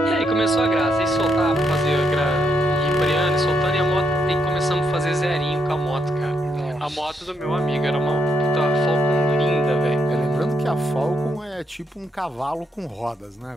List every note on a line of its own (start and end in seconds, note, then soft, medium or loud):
0.00 0.23 G2 medium
0.00 0.24 E4 medium
0.00 0.24 E4 soft
0.00 0.25 B4 medium
0.24 1.56 A2 soft
0.24 1.57 E4 soft
0.24 1.59 E4 soft
0.24 1.57 C#5 medium
1.54 6.95 D3 soft
1.54 6.96 F#4 soft
1.54 6.65 F#4 soft
1.54 6.64 D5 medium
7.38 11.33 D3 soft
7.38 11.34 A3 soft
7.38 11.33 F#4 soft
7.38 11.34 D5 medium